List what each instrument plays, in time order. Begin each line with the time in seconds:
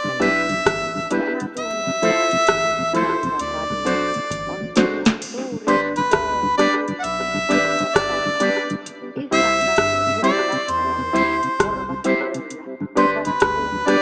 Already playing: harmonica D5
0.04 tonewheel organ G2 D3
0.20 sub bass B1, tonewheel organ G3 B3 E4, reed electric piano D4 E4 G4 B4, clean electric guitar G4 B4 E5, harmonica E5, closed hi-hat
0.49 tonewheel organ G2 D3, closed hi-hat
0.66 sub bass A1, kick, cross-stick, closed hi-hat
0.95 tonewheel organ G2 D3
1.10 tonewheel organ G3 B3 E4, reed electric piano D4 E4 G4 B4, clean electric guitar G4 B4 E5, closed hi-hat
1.40 tonewheel organ G2 D3, closed hi-hat
1.57 sub bass F1, harmonica E5, closed hi-hat
1.87 tonewheel organ F2 C3
2.02 sub bass F1, tonewheel organ F3 A3 E4, reed electric piano E4 F4 A4 C5, clean electric guitar E4 A4 C5, closed hi-hat
2.31 sub bass F1, tonewheel organ F2 C3, closed hi-hat
2.47 sub bass A1, kick, cross-stick, closed hi-hat
2.78 tonewheel organ F2 C3
2.93 tonewheel organ F3 A3 E4, reed electric piano E4 F4 A4 C5, clean electric guitar E4 A4 C5, harmonica C5, closed hi-hat
3.23 tonewheel organ F2 C3, kick, closed hi-hat
3.39 sub bass D2, harmonica D5, closed hi-hat
3.70 sub bass C2, tonewheel organ D2 A2
3.85 sub bass B1, tonewheel organ F#3 C4 D4, reed electric piano D4 F#4 A4 C5, clean electric guitar D4 F#4 C5, closed hi-hat
4.14 tonewheel organ D2 A2, closed hi-hat
4.31 sub bass A1, kick, closed hi-hat
4.60 tonewheel organ D2 A2
4.76 sub bass F#1, tonewheel organ F#3 C4 D4, reed electric piano D4 F#4 A4 C5, clean electric guitar D4 F#4 C5, snare, closed hi-hat
5.05 tonewheel organ D2 A2, snare, closed hi-hat
5.22 closed hi-hat, crash
5.52 tonewheel organ G2 D3
5.67 sub bass G1, tonewheel organ G3 B3 D4, reed electric piano D4 G4 B4 D5, clean electric guitar D4 G4 B4, harmonica C5, closed hi-hat
5.96 tonewheel organ G2 D3, harmonica B4, closed hi-hat
6.11 sub bass D2, kick, cross-stick, closed hi-hat
6.43 tonewheel organ G2 D3
6.58 tonewheel organ G3 B3 D4, reed electric piano D4 G4 B4 D5, clean electric guitar D4 G4 B4, harmonica D5, cross-stick, closed hi-hat
6.88 tonewheel organ G2 D3, closed hi-hat
6.99 harmonica F#5
7.04 sub bass B1, harmonica E5, closed hi-hat
7.34 tonewheel organ G2 D3
7.49 sub bass A1, tonewheel organ G3 B3 D4, reed electric piano D4 G4 B4 D5, clean electric guitar D4 G4 B4, closed hi-hat
7.79 tonewheel organ G2 D3, closed hi-hat
7.95 sub bass G1, harmonica D5, kick, cross-stick, closed hi-hat
8.26 tonewheel organ G2 D3
8.40 tonewheel organ G3 B3 D4, reed electric piano D4 G4 B4 D5, clean electric guitar D4 G4 B4, closed hi-hat
8.70 tonewheel organ G2 D3, closed hi-hat
8.86 closed hi-hat
9.16 tonewheel organ C3
9.31 sub bass C2, tonewheel organ G3 C4 E4, reed electric piano E4 G4 C5 E5, clean electric guitar E4 G4 C5, harmonica E5, closed hi-hat
9.61 tonewheel organ C3, closed hi-hat
9.76 sub bass G2, kick, cross-stick, closed hi-hat
10.06 tonewheel organ C3
10.22 tonewheel organ G3 C4 E4, reed electric piano E4 G4 C5 E5, clean electric guitar E4 G4 C5, harmonica D5, closed hi-hat
10.52 tonewheel organ C3, closed hi-hat
10.68 sub bass E2, harmonica C5, closed hi-hat
10.98 tonewheel organ C3
11.13 sub bass D2, tonewheel organ G3 C4 E4, reed electric piano E4 G4 C5 E5, clean electric guitar E4 G4 C5, closed hi-hat
11.43 tonewheel organ C3, closed hi-hat
11.59 sub bass C2, kick, cross-stick, closed hi-hat
11.89 tonewheel organ C3
12.04 tonewheel organ G3 C4 E4, reed electric piano E4 G4 C5 E5, clean electric guitar E4 G4 C5, closed hi-hat
12.34 tonewheel organ C3, closed hi-hat
12.50 closed hi-hat
12.81 tonewheel organ G2 D3
12.95 sub bass G1, tonewheel organ G3 B3 D4, reed electric piano D4 G4 B4 D5, clean electric guitar D4 G4 B4, harmonica C5, closed hi-hat
13.25 tonewheel organ G2 D3, harmonica B4, closed hi-hat
13.40 sub bass D2, kick, cross-stick, closed hi-hat
13.72 tonewheel organ G2 D3
13.86 tonewheel organ G3 B3 D4, reed electric piano D4 G4 B4 D5, clean electric guitar D4 G4 B4, harmonica D5, cross-stick, closed hi-hat